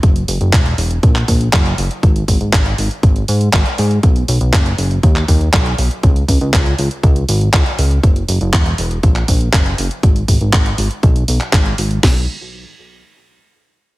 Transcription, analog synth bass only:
X:1
M:4/4
L:1/16
Q:1/4=120
K:F#mix
V:1 name="Analog synth bass" clef=bass
F,,,2 F,,, F,,, E,,,2 E,,,2 A,,,2 A,,,2 F,,,2 F,,, z | G,,,2 G,,, G,,, G,,,2 G,,, z G,,,2 G,,2 G,,, z G,,2 | B,,,2 B,,, B,,, F,,,2 F,,,2 D,,2 D,,2 B,,,2 B,,, z | C,,2 C,, C,, C,,2 C,, z C,,2 G,,,2 C,, z C,,2 |
F,,,2 F,,, F,,, E,,,2 E,,,2 A,,,2 A,,,2 F,,,2 F,,, z | G,,,2 G,,, G,,, G,,,2 G,,, z B,,,2 B,,, z G,,,2 G,,,2 | B,,,2 z12 z2 |]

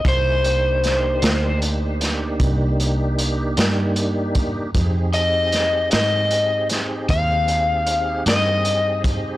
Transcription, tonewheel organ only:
X:1
M:12/8
L:1/8
Q:3/8=51
K:Cm
V:1 name="Tonewheel organ"
[B,E=EA] [B,D_EG]8- [B,DEG]3 | [CEGA]12 |]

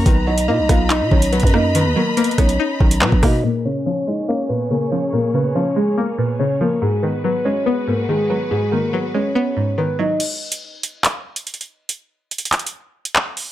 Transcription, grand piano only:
X:1
M:4/4
L:1/8
Q:1/4=142
K:Bbphr
V:1 name="Grand piano"
[=B,=B] [^D^d] [Dd] [Ff] [Dd] [_D_d] [B,B] [^D^d] | [=B,=B] [^A,^A] [B,B] [Dd]3 [B,B] [^D^d] | [B,B] [Dd] [Dd] [Ee] [Dd] [Cc] [B,B] [Dd] | [B,B] [Cc] [Dd] [A,A] [B,B] [Cc] [Dd] [B,B] |
[A,A] [Cc] [Cc] [Dd] [Cc] [B,B] [A,A] [Cc] | [A,A] [B,B] [Cc] [Dd]3 [Cc] [Ee] | z8 | z8 |]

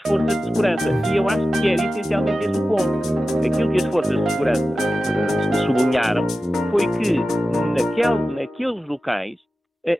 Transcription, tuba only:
X:1
M:4/4
L:1/16
Q:1/4=120
K:Eb
V:1 name="Tuba" clef=bass
E,,3 B,,,3 E,,2 E,,2 E,,6 | E,,3 G,,3 E,,2 E,,2 E,,6 | A,,,3 E,,3 A,,,2 A,,,2 A,,,4 z2 | B,,,3 F,,3 B,,,2 B,,,2 B,,,6 |
E,,2 z12 z2 |]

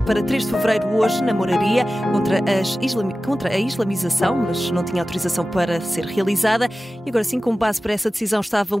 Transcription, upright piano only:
X:1
M:4/4
L:1/8
Q:1/4=105
K:Fm
V:1 name="Upright piano"
z2 [Ee]2 [Ff]2 [Aa]2 | [Aa]6 z2 | [FAcf]8- | [FAcf]8 |]
V:2 name="Upright piano" clef=bass
[F,A,C]3 z [F,A,C] z3 | [F,A,C]3 z4 z | F,,8- | F,,8 |]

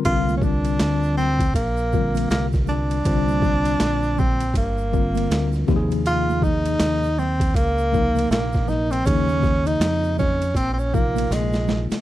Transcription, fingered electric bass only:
X:1
M:4/4
L:1/16
Q:"Swing 16ths" 1/4=80
K:Cm
V:1 name="Fingered electric bass" clef=bass
C,,4 D,,4 B,,,4 C,,4 | C,,4 B,,,4 G,,,4 D,,2 E,,2- | E,,4 E,,4 _D,,4 B,,,4 | E,,4 F,,4 B,,,4 B,,,3 z |]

